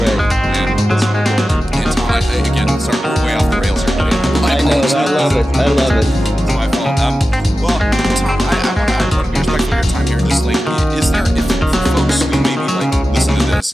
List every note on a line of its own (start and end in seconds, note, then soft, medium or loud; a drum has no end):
0.00 0.38 G#1 loud
0.00 1.48 G#3 medium
0.00 9.08 D#4 medium
0.00 5.27 F#4 medium
0.00 1.48 C5 medium
0.07 snare loud
0.07 closed hi-hat medium
0.07 tambourine soft
0.19 0.30 G#3 medium
0.19 kick medium
0.19 tambourine soft
0.30 0.66 C4 loud
0.30 kick medium
0.30 closed hi-hat medium
0.30 tambourine medium
0.43 0.78 F#1 medium
0.43 tambourine soft
0.43 high conga medium
0.43 low conga medium
0.54 closed hi-hat medium
0.54 tambourine soft
0.67 0.72 C4 medium
0.67 tambourine soft
0.78 0.88 G#2 loud
0.78 closed hi-hat medium
0.78 tambourine medium
0.78 low conga medium
0.90 1.45 G#2 loud
0.90 0.99 F#3 loud
0.90 tambourine soft
1.02 1.11 F#3 medium
1.02 snare loud
1.02 closed hi-hat medium
1.02 tambourine soft
1.14 1.25 G#3 medium
1.14 tambourine soft
1.26 1.37 C4 loud
1.26 snare loud
1.26 closed hi-hat medium
1.26 tambourine medium
1.38 1.47 F#3 medium
1.38 snare loud
1.38 closed hi-hat medium
1.38 tambourine soft
1.49 2.29 D#1 loud
1.49 1.58 D#3 medium
1.49 5.27 A#3 medium
1.49 7.17 C#4 medium
1.49 kick loud
1.49 closed hi-hat medium
1.49 tambourine soft
1.61 tambourine soft
1.73 1.79 C#3 medium
1.73 closed hi-hat medium
1.73 tambourine medium
1.73 high conga medium
1.85 1.91 D#3 medium
1.85 snare medium
1.85 tambourine soft
1.97 snare loud
1.97 closed hi-hat medium
1.97 tambourine soft
2.09 2.18 A#3 medium
2.09 kick medium
2.09 tambourine soft
2.21 kick medium
2.21 open hi-hat medium
2.21 tambourine medium
2.33 2.88 C#2 medium
2.33 tambourine soft
2.33 high conga medium
2.33 low conga medium
2.44 closed hi-hat medium
2.44 tambourine soft
2.57 closed hi-hat soft
2.57 tambourine soft
2.57 high conga medium
2.68 2.74 C#3 medium
2.68 closed hi-hat medium
2.68 tambourine medium
2.80 tambourine soft
2.92 snare loud
2.92 closed hi-hat medium
2.92 tambourine soft
2.92 high conga medium
3.05 3.51 D#3 medium
3.05 tambourine soft
3.16 kick medium
3.16 closed hi-hat medium
3.16 tambourine medium
3.28 tambourine soft
3.40 4.19 D#1 loud
3.40 kick loud
3.40 closed hi-hat medium
3.40 tambourine soft
3.52 3.57 G#3 loud
3.52 closed hi-hat soft
3.52 tambourine soft
3.63 kick medium
3.63 closed hi-hat medium
3.63 tambourine medium
3.63 high conga medium
3.76 snare medium
3.76 tambourine soft
3.87 snare loud
3.87 closed hi-hat medium
3.87 tambourine soft
4.00 4.11 D#3 medium
4.00 kick medium
4.00 tambourine soft
4.11 4.46 F#3 medium
4.11 snare loud
4.11 closed hi-hat medium
4.11 tambourine medium
4.23 4.78 C#2 medium
4.23 snare loud
4.23 closed hi-hat medium
4.23 tambourine soft
4.23 high conga medium
4.23 low conga medium
4.35 snare loud
4.35 closed hi-hat medium
4.35 tambourine soft
4.47 4.53 G#3 medium
4.47 snare loud
4.47 closed hi-hat medium
4.47 tambourine soft
4.59 snare loud
4.59 closed hi-hat medium
4.59 tambourine medium
4.59 low conga medium
4.71 4.80 C#3 loud
4.71 snare loud
4.71 closed hi-hat medium
4.71 tambourine soft
4.83 4.92 C#3 medium
4.83 snare loud
4.83 closed hi-hat medium
4.83 tambourine soft
4.95 5.06 D#3 medium
4.95 tambourine soft
5.06 5.18 F#3 loud
5.06 closed hi-hat medium
5.06 tambourine medium
5.19 5.28 C#3 medium
5.19 closed hi-hat soft
5.19 tambourine soft
5.30 6.09 C#2 loud
5.30 5.40 C#3 medium
5.30 7.19 C4 medium
5.30 7.19 F4 medium
5.30 kick loud
5.30 closed hi-hat medium
5.30 tambourine soft
5.43 tambourine soft
5.54 5.60 C3 medium
5.54 closed hi-hat medium
5.54 tambourine medium
5.54 high conga medium
5.66 5.72 C#3 medium
5.66 snare medium
5.66 tambourine soft
5.78 snare loud
5.78 closed hi-hat medium
5.78 tambourine soft
5.90 5.99 G#3 medium
5.90 kick medium
5.90 tambourine soft
6.02 kick medium
6.02 open hi-hat medium
6.02 tambourine medium
6.14 6.69 G#1 medium
6.14 tambourine soft
6.14 high conga medium
6.14 low conga medium
6.25 closed hi-hat medium
6.25 tambourine soft
6.38 closed hi-hat soft
6.38 tambourine soft
6.38 high conga medium
6.49 6.55 C3 medium
6.49 closed hi-hat medium
6.49 tambourine medium
6.62 tambourine soft
6.73 snare loud
6.73 closed hi-hat medium
6.73 tambourine soft
6.73 high conga medium
6.86 7.21 C#3 medium
6.86 tambourine soft
6.97 kick medium
6.97 closed hi-hat medium
6.97 tambourine medium
7.10 tambourine soft
7.21 8.00 G#1 loud
7.21 9.09 G#3 medium
7.21 12.88 F#4 medium
7.21 9.09 C5 medium
7.21 kick loud
7.21 closed hi-hat medium
7.21 tambourine soft
7.33 7.38 C4 medium
7.33 closed hi-hat soft
7.33 tambourine soft
7.45 kick medium
7.45 closed hi-hat medium
7.45 tambourine medium
7.45 high conga medium
7.57 tambourine soft
7.69 snare loud
7.69 closed hi-hat medium
7.69 tambourine soft
7.81 7.92 G#3 medium
7.81 kick medium
7.81 tambourine soft
7.92 8.27 C4 loud
7.92 snare medium
7.92 closed hi-hat medium
7.92 tambourine medium
7.99 snare medium
7.99 closed hi-hat medium
8.04 8.59 F#1 medium
8.04 snare medium
8.04 closed hi-hat medium
8.04 tambourine soft
8.04 high conga soft
8.04 low conga medium
8.10 snare medium
8.10 closed hi-hat medium
8.16 closed hi-hat medium
8.16 tambourine soft
8.29 8.34 C4 medium
8.29 tambourine soft
8.40 snare loud
8.40 closed hi-hat medium
8.40 tambourine medium
8.40 low conga medium
8.52 8.61 F#3 loud
8.52 snare loud
8.52 closed hi-hat medium
8.52 tambourine soft
8.64 8.73 F#3 medium
8.64 snare loud
8.64 closed hi-hat medium
8.64 tambourine soft
8.76 8.87 G#3 medium
8.76 kick medium
8.76 tambourine soft
8.87 9.06 G#1 medium
8.87 8.99 C4 loud
8.87 snare loud
8.87 closed hi-hat medium
8.87 tambourine medium
9.00 9.09 F#3 medium
9.00 snare loud
9.00 closed hi-hat medium
9.00 tambourine soft
9.00 low conga medium
9.11 9.90 D#1 loud
9.11 9.21 D#3 medium
9.11 12.89 A#3 medium
9.11 13.60 C#4 medium
9.11 13.60 D#4 medium
9.11 kick loud
9.11 closed hi-hat medium
9.11 tambourine soft
9.24 tambourine soft
9.35 9.41 C#3 medium
9.35 closed hi-hat medium
9.35 tambourine medium
9.35 muted conga medium
9.35 high conga medium
9.47 9.53 D#3 medium
9.47 snare medium
9.47 tambourine soft
9.59 snare loud
9.59 closed hi-hat medium
9.59 tambourine soft
9.71 9.80 A#3 medium
9.71 kick medium
9.71 tambourine soft
9.82 kick medium
9.82 open hi-hat medium
9.82 tambourine medium
9.82 muted conga medium
9.95 10.50 C#2 medium
9.95 tambourine soft
9.95 high conga medium
9.95 low conga medium
10.06 closed hi-hat medium
10.06 tambourine soft
10.19 closed hi-hat soft
10.19 tambourine soft
10.19 muted conga medium
10.19 high conga medium
10.30 10.36 C#3 medium
10.30 closed hi-hat medium
10.30 tambourine medium
10.43 tambourine soft
10.54 snare loud
10.54 closed hi-hat medium
10.54 tambourine soft
10.54 high conga medium
10.66 11.13 D#3 medium
10.66 tambourine soft
10.66 muted conga medium
10.78 kick medium
10.78 closed hi-hat medium
10.78 tambourine medium
10.90 tambourine soft
11.02 11.81 D#1 loud
11.02 kick loud
11.02 closed hi-hat medium
11.02 tambourine soft
11.02 muted conga soft
11.14 11.19 G#3 loud
11.14 closed hi-hat soft
11.14 tambourine soft
11.25 kick medium
11.25 closed hi-hat medium
11.25 tambourine medium
11.25 high conga medium
11.37 snare medium
11.37 tambourine soft
11.49 snare loud
11.49 closed hi-hat medium
11.49 tambourine soft
11.49 muted conga medium
11.61 11.73 D#3 medium
11.61 kick medium
11.61 tambourine soft
11.73 12.08 F#3 loud
11.73 snare loud
11.73 closed hi-hat medium
11.73 tambourine medium
11.85 12.40 C#2 medium
11.85 snare loud
11.85 closed hi-hat medium
11.85 tambourine soft
11.85 muted conga medium
11.85 high conga medium
11.85 low conga medium
11.97 snare loud
11.97 closed hi-hat medium
11.97 tambourine soft
12.09 12.15 G#3 loud
12.09 snare loud
12.09 closed hi-hat medium
12.09 tambourine soft
12.20 snare loud
12.20 closed hi-hat medium
12.20 tambourine medium
12.20 low conga medium
12.33 12.42 C#3 loud
12.33 snare loud
12.33 closed hi-hat medium
12.33 tambourine soft
12.33 muted conga medium
12.44 12.54 C#3 medium
12.44 snare loud
12.44 closed hi-hat medium
12.44 tambourine soft
12.57 12.68 D#3 medium
12.57 tambourine soft
12.68 12.79 F#3 loud
12.68 closed hi-hat medium
12.68 tambourine medium
12.68 muted conga medium
12.81 12.89 C#3 loud
12.81 closed hi-hat soft
12.81 tambourine soft
12.92 13.60 C#2 loud
12.92 13.01 C#3 medium
12.92 13.60 C4 medium
12.92 13.60 F4 medium
12.92 kick loud
12.92 closed hi-hat medium
12.92 tambourine soft
13.04 tambourine soft
13.15 13.21 C3 medium
13.15 closed hi-hat medium
13.15 tambourine medium
13.15 muted conga medium
13.15 high conga medium
13.28 13.34 C#3 medium
13.28 snare medium
13.28 tambourine soft
13.39 snare loud
13.39 closed hi-hat medium
13.39 tambourine soft
13.52 13.60 G#3 medium
13.52 kick medium
13.52 tambourine soft
13.52 muted conga medium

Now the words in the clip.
Right. know? And That's right. and Tom, I, again, sorry, we're way off the rails here, buddy, and I, I I know. I love it. I love it. It's my fault. Um, well, Tom, I, I want I want to be respectful of your time here, and just like, is there if for folks who maybe like listen to this